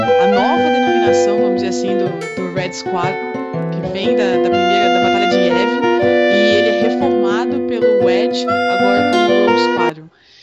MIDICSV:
0, 0, Header, 1, 3, 480
1, 0, Start_track
1, 0, Tempo, 495050
1, 57, Time_signature, 4, 2, 24, 8
1, 9594, End_track
2, 0, Start_track
2, 0, Title_t, "Harmonica"
2, 0, Program_c, 0, 22
2, 35, Note_on_c, 0, 79, 89
2, 304, Note_off_c, 0, 79, 0
2, 310, Note_on_c, 0, 79, 81
2, 1253, Note_off_c, 0, 79, 0
2, 4390, Note_on_c, 0, 77, 95
2, 5158, Note_on_c, 0, 74, 81
2, 5173, Note_off_c, 0, 77, 0
2, 5327, Note_off_c, 0, 74, 0
2, 5333, Note_on_c, 0, 70, 73
2, 5621, Note_off_c, 0, 70, 0
2, 5631, Note_on_c, 0, 70, 72
2, 5806, Note_off_c, 0, 70, 0
2, 5812, Note_on_c, 0, 74, 102
2, 6748, Note_off_c, 0, 74, 0
2, 8222, Note_on_c, 0, 77, 82
2, 8967, Note_off_c, 0, 77, 0
2, 8996, Note_on_c, 0, 74, 74
2, 9176, Note_off_c, 0, 74, 0
2, 9184, Note_on_c, 0, 70, 84
2, 9463, Note_off_c, 0, 70, 0
2, 9487, Note_on_c, 0, 70, 71
2, 9594, Note_off_c, 0, 70, 0
2, 9594, End_track
3, 0, Start_track
3, 0, Title_t, "Steel-string acoustic guitar"
3, 0, Program_c, 1, 25
3, 66, Note_on_c, 1, 43, 63
3, 75, Note_on_c, 1, 71, 60
3, 366, Note_on_c, 1, 59, 56
3, 505, Note_off_c, 1, 43, 0
3, 542, Note_off_c, 1, 71, 0
3, 546, Note_on_c, 1, 43, 63
3, 554, Note_on_c, 1, 71, 56
3, 841, Note_on_c, 1, 65, 59
3, 986, Note_off_c, 1, 43, 0
3, 1021, Note_on_c, 1, 43, 66
3, 1023, Note_off_c, 1, 71, 0
3, 1034, Note_on_c, 1, 71, 67
3, 1320, Note_off_c, 1, 59, 0
3, 1335, Note_on_c, 1, 59, 54
3, 1464, Note_off_c, 1, 43, 0
3, 1516, Note_on_c, 1, 43, 59
3, 1798, Note_off_c, 1, 65, 0
3, 1819, Note_on_c, 1, 65, 53
3, 1952, Note_off_c, 1, 43, 0
3, 1967, Note_off_c, 1, 71, 0
3, 1971, Note_off_c, 1, 59, 0
3, 1973, Note_off_c, 1, 65, 0
3, 1993, Note_on_c, 1, 50, 58
3, 1999, Note_on_c, 1, 67, 56
3, 2145, Note_off_c, 1, 67, 0
3, 2145, Note_on_c, 1, 69, 49
3, 2296, Note_on_c, 1, 60, 47
3, 2431, Note_off_c, 1, 50, 0
3, 2472, Note_off_c, 1, 69, 0
3, 2485, Note_on_c, 1, 50, 60
3, 2489, Note_on_c, 1, 69, 50
3, 2769, Note_on_c, 1, 66, 53
3, 2917, Note_off_c, 1, 50, 0
3, 2926, Note_off_c, 1, 69, 0
3, 2937, Note_on_c, 1, 50, 62
3, 2939, Note_on_c, 1, 69, 61
3, 3228, Note_off_c, 1, 60, 0
3, 3240, Note_on_c, 1, 60, 54
3, 3383, Note_off_c, 1, 50, 0
3, 3425, Note_on_c, 1, 52, 55
3, 3713, Note_on_c, 1, 54, 52
3, 3716, Note_off_c, 1, 52, 0
3, 3879, Note_off_c, 1, 69, 0
3, 3884, Note_off_c, 1, 60, 0
3, 3889, Note_off_c, 1, 66, 0
3, 3903, Note_off_c, 1, 54, 0
3, 3908, Note_on_c, 1, 43, 56
3, 3915, Note_on_c, 1, 59, 51
3, 3919, Note_on_c, 1, 65, 47
3, 3928, Note_on_c, 1, 71, 58
3, 4195, Note_off_c, 1, 65, 0
3, 4199, Note_on_c, 1, 65, 56
3, 4348, Note_off_c, 1, 43, 0
3, 4378, Note_on_c, 1, 43, 67
3, 4674, Note_off_c, 1, 59, 0
3, 4678, Note_on_c, 1, 59, 52
3, 4824, Note_off_c, 1, 43, 0
3, 4860, Note_on_c, 1, 43, 61
3, 4862, Note_off_c, 1, 65, 0
3, 4866, Note_on_c, 1, 65, 52
3, 5146, Note_off_c, 1, 59, 0
3, 5149, Note_on_c, 1, 59, 51
3, 5304, Note_off_c, 1, 43, 0
3, 5342, Note_on_c, 1, 43, 57
3, 5651, Note_off_c, 1, 65, 0
3, 5655, Note_on_c, 1, 65, 57
3, 5785, Note_off_c, 1, 43, 0
3, 5832, Note_off_c, 1, 59, 0
3, 5832, Note_on_c, 1, 43, 61
3, 5836, Note_on_c, 1, 59, 54
3, 5840, Note_off_c, 1, 65, 0
3, 5844, Note_on_c, 1, 65, 55
3, 5847, Note_off_c, 1, 71, 0
3, 5851, Note_on_c, 1, 71, 66
3, 6129, Note_off_c, 1, 65, 0
3, 6133, Note_on_c, 1, 65, 50
3, 6269, Note_off_c, 1, 43, 0
3, 6308, Note_on_c, 1, 43, 64
3, 6602, Note_off_c, 1, 59, 0
3, 6606, Note_on_c, 1, 59, 55
3, 6747, Note_off_c, 1, 43, 0
3, 6790, Note_on_c, 1, 43, 66
3, 6794, Note_off_c, 1, 65, 0
3, 6798, Note_on_c, 1, 65, 63
3, 7079, Note_off_c, 1, 59, 0
3, 7083, Note_on_c, 1, 59, 51
3, 7228, Note_off_c, 1, 43, 0
3, 7272, Note_on_c, 1, 43, 60
3, 7573, Note_off_c, 1, 71, 0
3, 7577, Note_on_c, 1, 71, 59
3, 7708, Note_off_c, 1, 43, 0
3, 7755, Note_on_c, 1, 43, 59
3, 7756, Note_off_c, 1, 59, 0
3, 7760, Note_on_c, 1, 59, 57
3, 7764, Note_off_c, 1, 65, 0
3, 7768, Note_on_c, 1, 65, 55
3, 7774, Note_off_c, 1, 71, 0
3, 7778, Note_on_c, 1, 71, 59
3, 8048, Note_off_c, 1, 65, 0
3, 8052, Note_on_c, 1, 65, 52
3, 8189, Note_off_c, 1, 43, 0
3, 8234, Note_on_c, 1, 43, 67
3, 8521, Note_off_c, 1, 59, 0
3, 8525, Note_on_c, 1, 59, 56
3, 8669, Note_off_c, 1, 43, 0
3, 8693, Note_off_c, 1, 65, 0
3, 8697, Note_on_c, 1, 43, 76
3, 8697, Note_on_c, 1, 62, 57
3, 8848, Note_off_c, 1, 62, 0
3, 8848, Note_on_c, 1, 65, 53
3, 8991, Note_off_c, 1, 59, 0
3, 9002, Note_on_c, 1, 59, 54
3, 9140, Note_off_c, 1, 43, 0
3, 9184, Note_on_c, 1, 43, 68
3, 9459, Note_off_c, 1, 65, 0
3, 9471, Note_on_c, 1, 65, 53
3, 9594, Note_off_c, 1, 43, 0
3, 9594, Note_off_c, 1, 59, 0
3, 9594, Note_off_c, 1, 65, 0
3, 9594, Note_off_c, 1, 71, 0
3, 9594, End_track
0, 0, End_of_file